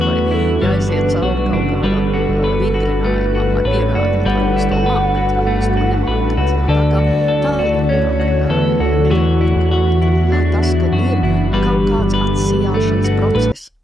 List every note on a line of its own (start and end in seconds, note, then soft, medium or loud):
0.00 0.58 E2 loud
0.00 0.61 E3 medium
0.00 0.68 E3 medium
0.00 0.61 G3 medium
0.00 0.61 B3 medium
0.00 1.81 D4 medium
0.00 0.30 E4 medium
0.00 1.79 F#4 medium
0.00 1.22 F#4 medium
0.00 0.35 B4 loud
0.31 0.68 E4 medium
0.31 0.63 A4 medium
0.62 1.20 G1 loud
0.62 1.83 G3 medium
0.62 1.82 G3 medium
0.62 1.82 A4 medium
0.62 1.82 B4 medium
0.62 1.50 B4 medium
0.92 1.53 D4 medium
1.22 1.51 B1 medium
1.22 1.84 F#4 medium
1.53 1.82 F#1 loud
1.53 2.13 D4 medium
1.83 2.26 G1 loud
1.83 6.64 G3 medium
1.83 4.24 G3 medium
1.83 6.64 D4 medium
1.83 9.06 F#4 medium
1.83 6.64 A4 medium
1.83 3.08 A4 medium
1.83 6.64 B4 medium
1.83 2.43 B4 medium
2.14 2.74 F#4 medium
2.29 3.61 G1 medium
2.44 3.64 B4 medium
2.74 3.35 F#4 medium
3.04 5.46 A3 medium
3.04 3.68 B4 medium
3.35 3.95 F#4 medium
3.65 3.94 A1 medium
3.65 4.25 B4 medium
3.65 3.99 C#5 loud
3.95 4.24 F#1 medium
3.95 4.56 F#4 medium
3.95 4.27 D5 loud
4.25 4.69 G1 loud
4.25 6.68 G3 medium
4.25 4.85 B4 medium
4.25 6.35 F#5 loud
4.56 4.71 E4 medium
4.71 6.04 G1 medium
4.71 5.15 F#4 medium
4.86 6.06 B4 medium
5.16 5.77 F#4 medium
5.47 7.89 A3 medium
5.77 6.37 F#4 medium
6.07 6.36 A1 medium
6.07 6.68 B4 medium
6.37 6.66 C#2 loud
6.37 6.98 F#4 medium
6.68 7.11 D2 loud
6.68 9.08 D3 medium
6.68 9.10 D3 medium
6.68 9.08 A3 medium
6.68 9.08 E4 medium
6.68 7.27 A4 medium
6.68 7.91 D5 loud
6.98 7.58 F#4 medium
7.13 8.46 D2 medium
7.28 8.49 A4 medium
7.59 8.19 F#4 medium
7.89 9.17 C#4 medium
7.89 8.52 C#5 loud
8.20 8.80 F#4 medium
8.50 8.79 E2 medium
8.50 9.11 A4 medium
8.50 8.80 B4 loud
8.80 9.09 D2 loud
8.80 9.11 F#4 medium
8.80 9.13 A4 loud
9.10 9.54 E2 loud
9.10 11.50 E3 medium
9.10 11.53 E3 medium
9.10 11.51 B3 medium
9.10 13.52 D4 medium
9.10 11.51 F#4 medium
9.10 9.71 F#4 medium
9.10 11.23 F#4 medium
9.41 10.00 E4 medium
9.56 10.88 E2 medium
9.71 10.92 F#4 medium
10.02 10.61 E4 medium
10.32 12.74 D4 medium
10.62 11.22 E4 medium
10.93 11.21 F#2 medium
10.93 11.53 F#4 medium
11.23 11.52 F#1 loud
11.23 11.59 E4 medium
11.53 11.96 G1 loud
11.53 13.52 G3 medium
11.53 12.72 G4 loud
11.53 13.52 A4 medium
11.53 13.52 B4 medium
11.53 12.12 B4 medium
11.99 13.31 G1 loud
12.14 13.34 B4 medium
12.74 13.52 A3 medium
12.74 13.38 A4 medium
13.04 13.52 F#4 medium
13.35 13.52 A1 medium
13.35 13.52 B4 medium
13.35 13.52 B4 loud